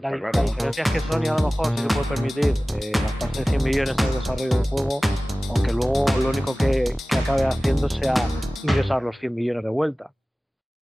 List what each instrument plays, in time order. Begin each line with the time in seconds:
0.34 analog synth bass A#1, kick, closed hi-hat, tambourine
0.47 closed hi-hat, tambourine
0.60 analog synth bass A#2, closed hi-hat
0.73 closed hi-hat, tambourine
0.86 analog synth bass A#1, kick, snare, clap, closed hi-hat, tambourine
0.99 closed hi-hat, tambourine
1.12 analog synth bass A#2, closed hi-hat
1.25 closed hi-hat, tambourine
1.38 analog synth bass A#1, kick, closed hi-hat, tambourine
1.51 closed hi-hat, tambourine
1.64 analog synth bass A#2, closed hi-hat
1.77 analog synth bass A#2, closed hi-hat, tambourine
1.90 analog synth bass A#1, kick, snare, clap, closed hi-hat, tambourine
2.03 closed hi-hat, tambourine
2.16 analog synth bass A#2, closed hi-hat
2.29 closed hi-hat, tambourine
2.42 analog synth bass D2, kick, closed hi-hat, tambourine
2.56 closed hi-hat, tambourine
2.68 analog synth bass D1, closed hi-hat
2.82 closed hi-hat, tambourine
2.95 analog synth bass D2, kick, snare, clap, closed hi-hat, tambourine
3.08 closed hi-hat, tambourine
3.20 analog synth bass D1, closed hi-hat
3.34 closed hi-hat, tambourine
3.47 analog synth bass D2, kick, closed hi-hat, tambourine
3.60 closed hi-hat, tambourine
3.73 analog synth bass D1, closed hi-hat
3.86 analog synth bass D1, closed hi-hat, tambourine
3.99 analog synth bass D2, kick, snare, clap, closed hi-hat, tambourine
4.12 closed hi-hat, tambourine
4.25 analog synth bass D1, closed hi-hat
4.38 closed hi-hat, tambourine
4.51 analog synth bass G2, kick, closed hi-hat, tambourine
4.64 closed hi-hat, tambourine
4.77 analog synth bass G1, closed hi-hat
4.90 closed hi-hat, tambourine
5.03 analog synth bass G2, kick, snare, clap, closed hi-hat, tambourine
5.16 closed hi-hat, tambourine
5.29 analog synth bass G1, closed hi-hat
5.43 closed hi-hat, tambourine
5.56 analog synth bass G2, kick, closed hi-hat, tambourine
5.69 closed hi-hat, tambourine
5.82 analog synth bass G1, closed hi-hat
5.94 analog synth bass G1, closed hi-hat, tambourine
6.08 analog synth bass G2, kick, snare, clap, closed hi-hat, tambourine
6.21 closed hi-hat, tambourine
6.34 analog synth bass G1, closed hi-hat
6.47 closed hi-hat, tambourine
6.60 analog synth bass D#2, kick, closed hi-hat, tambourine
6.73 closed hi-hat, tambourine
6.86 analog synth bass D#1, closed hi-hat
6.99 closed hi-hat, tambourine
7.12 analog synth bass D#2, kick, snare, clap, closed hi-hat, tambourine
7.25 closed hi-hat, tambourine
7.38 analog synth bass D#1, closed hi-hat
7.51 closed hi-hat, tambourine
7.64 analog synth bass D#2, kick, closed hi-hat, tambourine
7.77 closed hi-hat, tambourine
7.90 analog synth bass D#1, closed hi-hat
8.03 analog synth bass D#1, closed hi-hat, tambourine
8.16 analog synth bass D#2, kick, snare, clap, closed hi-hat, tambourine
8.29 closed hi-hat, tambourine
8.42 analog synth bass D#1, closed hi-hat
8.56 closed hi-hat, tambourine
8.68 analog synth bass G2, snare, clap, floor tom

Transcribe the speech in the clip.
La, la claro. ¿no? diferencia es que Sony a lo mejor sí se puede permitir eh, gastarse 100 millones en el desarrollo de un juego, aunque luego lo único que, que acabe haciendo sea ingresar los 100 millones de vuelta.